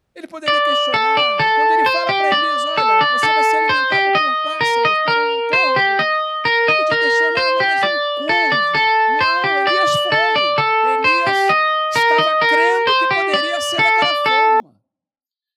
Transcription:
0.48 D5
0.94 A4
1.17 D5
1.39 A4
1.86 C5
2.09 G4
2.32 D5
2.77 A4
3.01 D5
3.23 A4
3.69 C5
3.92 G4
4.15 D#5
4.61 A#4
4.85 D#5
5.08 A#4
5.53 C5
5.76 G4
5.99 D#5
6.45 A#4
6.68 D#5
6.91 A#4
7.37 C5
7.60 G4
7.83 D5
8.29 A4
8.52 D5
8.75 A4
9.21 C5
9.44 G4
9.67 D5
10.12 A4
10.36 D5
10.58 A4
11.04 C5
11.27 G4
11.49 D#5
11.96 A#4
12.18 D#5
12.42 A#4
12.87 C5
13.11 G4
13.34 D5
13.79 A4
14.02 D5
14.26 A4

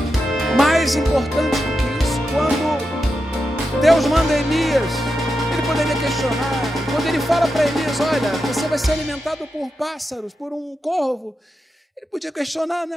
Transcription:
Already playing: D#2 G4 F5 D6
0.05 snare
0.14 F2 A3 C4 D#4 F4 A4 C5 F5 C6, kick, ride, tambourine
0.39 D2, ride, tambourine
0.49 A3 C4 D#4 F4 G4
0.59 D#2, snare, clap, ride, tambourine
0.84 C4 D#4 A4, snare, ride, tambourine
0.94 A3 C4 D#4 F4 A4
1.05 D#2, kick, ride, tambourine
1.30 A3 C4 D#4 F4 A4 C5, ride, tambourine
1.52 G1, snare, clap, ride, tambourine
1.64 A3 C4 D#4 F4 A4
1.79 A1, kick, ride, tambourine
1.99 A#1 A#2 A#3 C4 D4 F4 A4 A#4 A5 C6 D6, kick, ride, tambourine
2.28 D2 C4 D4 A4, ride, tambourine
2.37 A#3 C4 D4 F4 A4
2.50 F2, snare, clap, ride, tambourine
2.79 A4, ride, tambourine
2.90 A#3 C4 D4 F4 A4
3.03 C2 D4 F4 A#4, kick, ride, tambourine
3.32 A#3 C4 D4 F4 A4, ride, tambourine
3.58 G1, snare, clap, tambourine
3.72 A#3 C4 D4 F4 C5
3.90 A1, snare, tambourine
4.03 snare
4.14 A#1 A#3 C4 D4 F4 A#4 C5 D5, kick, clap, crash
4.18 A5
4.50 snare
4.60 snare
4.70 snare
4.82 snare
4.94 snare
5.06 snare
5.18 snare
5.28 snare
5.38 snare
5.51 snare
5.63 snare
5.75 snare
5.85 snare
5.95 snare
6.06 snare
6.19 snare
6.31 snare
6.41 snare
6.52 snare
6.63 snare
6.75 snare
6.88 snare
6.98 snare
7.09 snare
7.19 snare
7.31 snare
7.44 snare
7.55 snare
7.65 snare
7.76 snare
7.87 snare
8.00 snare
8.12 snare
8.22 snare
8.33 snare
8.44 snare
8.57 snare
8.84 kick, crash

